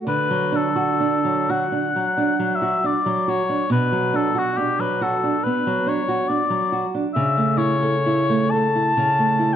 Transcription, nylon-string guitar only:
0.07 1.93 D3 medium
0.31 0.67 F#3 medium
0.52 0.91 D4 medium
0.76 1.16 F#4 soft
1.00 1.41 D4 medium
1.25 1.64 F#3 soft
1.49 1.87 F#4 medium
1.72 2.08 D4 medium
1.96 2.31 F#3 medium
2.17 2.54 D4 medium
2.39 2.76 F#3 medium
2.62 2.98 F#4 medium
2.84 3.20 D4 soft
3.06 3.42 F#3 medium
3.28 3.63 F#4 soft
3.49 3.72 D4 soft
3.70 5.40 B2 medium
3.92 4.28 F#3 medium
4.14 4.49 D4 medium
4.35 4.71 F#4 soft
4.58 4.93 D4 medium
4.79 5.14 F#3 soft
5.01 5.36 F#4 medium
5.24 5.57 D4 soft
5.46 5.79 B3 soft
5.67 6.00 F#3 medium
5.86 6.20 D4 medium
6.08 6.42 F#4 medium
6.29 6.63 D4 medium
6.50 6.84 F#3 soft
6.72 7.06 F#4 soft
6.95 7.15 D4 soft
7.16 8.93 C#3 medium
7.37 7.72 A3 soft
7.57 7.94 E4 medium
7.83 8.20 A4 soft
8.06 8.43 E4 soft
8.30 8.66 A3 soft
8.54 8.88 A4 soft
8.75 9.09 E4 medium
8.97 9.55 C#3 medium
9.19 9.51 A3 soft
9.39 9.55 E4 medium

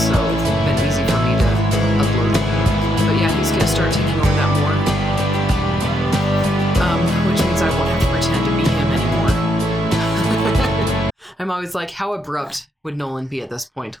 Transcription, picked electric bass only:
0.00 0.11 A1 medium
0.14 0.42 A1 medium
0.45 0.73 F#1 medium
0.77 1.05 F#1 medium
1.08 1.36 A1 loud
1.40 1.68 G#1 medium
1.71 2.28 G#1 medium
2.33 2.62 G#1 loud
2.66 2.94 G#1 medium
2.97 3.25 G#1 medium
3.29 3.57 D2 medium
3.60 3.89 G#1 medium
3.93 4.21 F#1 medium
4.23 4.80 G1 medium
4.87 5.15 G1 medium
5.19 5.47 G1 medium
5.49 5.78 E1 medium
5.82 6.10 E1 medium
6.13 6.41 G1 medium
6.44 6.73 G1 medium
6.76 7.32 E1 medium
7.40 7.68 E1 medium
7.71 7.99 E1 medium
8.02 8.30 E1 medium
8.33 8.62 B1 medium
8.65 8.93 E1 medium
8.96 9.25 G#1 medium
9.28 9.85 A1 medium
9.92 10.20 A1 medium
10.24 10.52 A1 medium
10.55 10.83 F#1 medium
10.87 11.11 F#1 medium

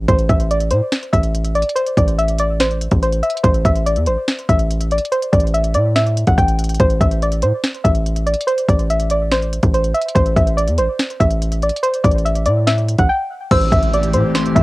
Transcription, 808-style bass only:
0.08 0.29 A1 loud
0.29 0.73 A1 loud
0.71 0.81 A2 loud
1.13 1.64 A1 loud
1.97 2.88 A1 loud
2.92 3.22 A1 loud
3.44 3.64 A1 loud
3.65 3.98 A1 loud
3.97 4.09 E2 medium
4.07 4.17 A1 medium
4.49 4.99 A1 loud
5.33 5.76 A1 loud
5.75 6.25 A2 loud
6.27 6.37 A1 loud
6.38 6.78 A1 loud
6.80 7.00 A1 loud
7.01 7.44 A1 loud
7.43 7.53 A2 loud
7.85 8.35 A1 loud
8.69 9.59 A1 loud
9.63 9.93 A1 loud
10.15 10.36 A1 loud
10.36 10.69 A1 loud
10.68 10.80 E2 loud
10.79 10.88 A1 loud
11.20 11.71 A1 loud
12.04 12.48 A1 loud
12.46 12.96 A2 loud
12.99 13.09 A1 loud
13.51 13.71 A1 loud
13.72 14.16 A1 loud
14.14 14.24 A2 loud
14.56 14.62 A1 loud

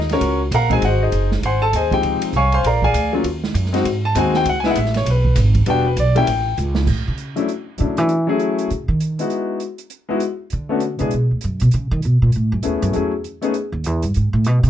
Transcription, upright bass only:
0.00 0.20 D#2 medium
0.21 0.51 C#2 medium
0.51 0.81 A#1 loud
0.82 1.11 G#1 medium
1.12 1.42 F#1 medium
1.42 1.72 G#1 medium
1.73 2.02 D#2 medium
2.03 2.20 C#2 medium
2.22 muted upright bass stroke soft
2.33 2.63 C2 medium
2.63 2.93 A#1 medium
2.94 3.23 D2 medium
3.24 3.54 D#2 medium
3.54 3.84 F#2 loud
3.85 4.14 G#2 medium
4.15 4.44 D#2 loud
4.45 4.75 C#2 medium
4.75 5.05 A1 loud
5.05 5.35 B1 medium
5.36 5.66 G#1 loud
5.97 6.26 B1 loud
6.26 6.56 A1 medium
6.58 6.87 C#2 loud
6.89 7.07 A2 medium
7.08 7.35 C#3 medium
7.80 7.98 C#3 medium
7.98 8.28 E3 loud
8.71 8.88 C#3 medium
8.88 9.16 D#3 medium
10.53 10.98 D3 medium
11.00 11.12 C#3 medium
11.14 11.30 B2 medium
11.31 11.42 D2 soft
11.44 11.61 F#2 medium
11.61 11.72 B2 medium
11.74 11.91 C#3 medium
11.91 12.02 D#3 loud
12.05 12.21 B2 medium
12.22 12.33 A#2 medium
12.36 12.51 A2 medium
12.52 12.63 F#2 medium
12.65 12.82 D#2 medium
12.82 12.93 F#2 loud
12.96 13.23 E2 medium
13.72 13.86 D#2 medium
13.86 14.03 E2 medium
14.03 14.14 G2 medium
14.16 14.33 G#2 medium
14.33 14.46 A2 loud
14.46 14.63 B2 medium
14.63 14.70 C3 loud

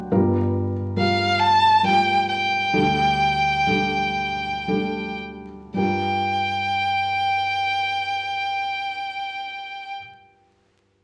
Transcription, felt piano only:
0.00 0.13 F#3 medium
0.00 0.13 D4 medium
0.00 0.13 F#4 medium
0.00 0.12 C5 medium
0.00 0.13 D5 medium
0.00 0.13 F#5 medium
0.00 0.13 G5 soft
0.11 2.70 G1 medium
0.11 2.69 G2 medium
0.11 0.70 G3 medium
0.11 0.71 F4 medium
0.11 0.71 A#4 medium
0.96 1.57 G3 soft
0.96 1.57 F4 soft
0.96 1.57 A#4 medium
1.83 2.46 G3 medium
1.83 2.46 F4 medium
1.83 2.46 A#4 medium
2.73 5.74 D2 soft
2.73 5.74 D3 soft
2.73 3.39 G3 medium
2.73 3.39 D4 medium
2.73 3.39 A4 medium
3.67 4.37 G3 medium
3.67 4.37 D4 soft
3.67 4.38 A4 medium
4.68 5.43 G3 medium
4.68 5.44 D4 soft
4.68 5.44 A4 medium
5.74 9.96 G2 medium
5.74 9.94 G3 medium
5.74 9.96 F4 soft
5.78 9.98 A#4 medium

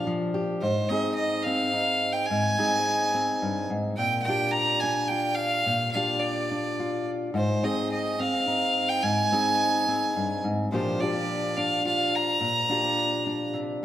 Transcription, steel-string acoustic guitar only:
0.00 0.59 A#2 medium
0.00 0.59 D4 medium
0.00 0.60 F4 medium
0.00 0.33 G4 medium
0.07 0.62 F3 medium
0.34 0.62 G4 medium
0.62 2.26 G#2 medium
0.90 1.46 C4 medium
0.90 1.73 D#4 medium
0.90 2.27 G#4 medium
1.46 2.27 C4 soft
1.74 2.26 D#4 medium
2.30 3.42 G#2 medium
2.58 3.13 C4 medium
2.58 3.95 D#4 medium
2.58 3.95 G#4 medium
3.14 3.95 C4 medium
3.42 3.69 G2 medium
3.70 3.98 G#2 medium
3.98 5.63 A#2 medium
4.28 4.83 D4 medium
4.28 5.10 F4 medium
4.28 5.95 G4 medium
4.83 5.64 D4 medium
5.11 5.63 F4 medium
5.66 7.32 A#2 medium
5.95 6.50 D4 medium
5.95 6.79 F4 medium
5.95 7.36 G4 medium
6.51 7.32 D4 medium
6.80 7.32 F4 medium
7.34 9.00 G#2 medium
7.64 8.19 C4 medium
7.64 8.47 D#4 medium
7.64 9.01 G#4 medium
8.20 9.01 C4 medium
8.48 9.01 D#4 medium
9.03 10.16 G#2 medium
9.32 9.87 C4 medium
9.32 10.70 D#4 medium
9.32 10.70 G#4 medium
9.88 10.69 C4 medium
10.16 10.44 G2 medium
10.44 10.72 G#2 medium
10.72 12.38 A#2 medium
10.72 13.85 F3 medium
10.72 11.01 D4 medium
10.72 11.02 F4 medium
10.72 11.03 G4 medium
11.02 11.57 D4 medium
11.02 11.84 F4 medium
11.02 12.70 G4 medium
11.58 12.38 D4 medium
11.85 12.38 F4 medium
12.41 13.82 A#2 medium
12.69 13.25 D4 medium
12.69 13.85 F4 medium
12.69 13.85 G4 medium
13.27 13.85 D4 medium
13.54 13.82 C3 medium

